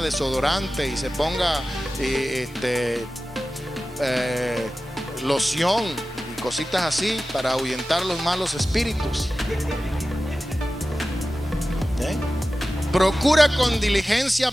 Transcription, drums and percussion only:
0.34 closed hi-hat medium
0.45 cross-stick medium
0.74 closed hi-hat medium
0.85 closed hi-hat soft
1.14 closed hi-hat medium
1.25 cross-stick soft
1.45 cross-stick soft
1.55 closed hi-hat medium
1.86 cross-stick medium
1.95 closed hi-hat medium
2.06 cross-stick medium
2.15 snare soft
2.35 closed hi-hat medium
2.46 closed hi-hat soft
2.55 snare medium
2.75 closed hi-hat medium
2.86 cross-stick soft
2.96 snare medium
3.16 closed hi-hat medium
3.36 snare medium
3.56 closed hi-hat medium
3.67 cross-stick soft
3.76 snare medium
3.96 closed hi-hat medium
4.07 closed hi-hat soft
4.16 snare medium
4.37 closed hi-hat medium
4.48 cross-stick soft
4.57 snare medium
4.68 cross-stick soft
4.77 closed hi-hat medium
4.97 snare medium
5.08 cross-stick medium
5.17 closed hi-hat medium
5.37 snare medium
5.57 snare medium
5.57 closed hi-hat medium
5.68 closed hi-hat soft
5.77 snare medium
5.98 snare medium
5.98 closed hi-hat medium
6.18 snare medium
6.38 snare medium
6.38 closed hi-hat medium
6.58 snare medium
6.78 snare medium
6.78 closed hi-hat medium
6.98 snare medium
7.09 snare medium
7.18 snare medium
7.18 closed hi-hat medium
7.29 snare medium
7.29 closed hi-hat soft
7.39 snare loud
7.49 snare medium
7.59 snare loud
7.59 closed hi-hat medium
7.70 snare medium
7.79 snare loud
7.90 snare medium
7.99 snare loud
7.99 closed hi-hat medium
8.10 snare medium
8.19 snare medium
8.32 snare medium
8.46 snare loud
8.59 kick loud
8.59 crash loud
8.79 closed hi-hat medium
8.90 closed hi-hat soft
9.20 kick medium
9.20 closed hi-hat medium
9.31 cross-stick soft
9.40 snare loud
9.40 clap loud
9.60 closed hi-hat medium
10.00 closed hi-hat medium
10.11 cross-stick medium
10.41 closed hi-hat medium
10.52 kick medium
10.52 closed hi-hat soft
10.81 closed hi-hat medium
10.92 cross-stick soft
11.01 snare loud
11.01 clap loud
11.12 cross-stick medium
11.21 closed hi-hat medium
11.52 cross-stick medium
11.61 closed hi-hat medium
11.72 cross-stick medium
11.82 kick loud
12.02 closed hi-hat medium
12.13 closed hi-hat soft
12.42 kick medium
12.42 closed hi-hat medium
12.53 cross-stick medium
12.62 snare loud
12.62 clap loud
12.82 closed hi-hat medium
13.22 closed hi-hat medium
13.33 cross-stick medium
13.63 closed hi-hat medium
13.74 kick medium
13.74 closed hi-hat soft

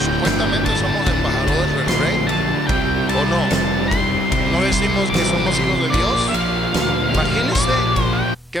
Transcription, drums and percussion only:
0.25 snare loud
0.25 ride loud
0.66 kick medium
0.66 ride medium
1.06 kick loud
1.06 ride loud
1.48 kick medium
1.48 ride medium
1.88 snare loud
1.88 ride loud
2.29 ride medium
2.69 kick loud
2.69 ride loud
3.09 ride medium
3.51 snare loud
3.51 ride loud
3.91 kick medium
3.91 ride medium
4.32 kick loud
4.32 ride loud
4.73 kick medium
4.73 ride medium
5.14 snare loud
5.14 ride loud
5.55 ride medium
5.94 kick loud
5.94 ride loud
6.34 ride medium
6.74 snare loud
6.74 ride loud
7.14 kick medium
7.14 ride medium
7.55 kick loud
7.55 ride loud
7.96 kick medium
7.96 ride medium

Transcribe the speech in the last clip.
supuestamente somos embajadores del rey. ¿O no? ¿No decimos que somos hijos de Dios? Imagínense que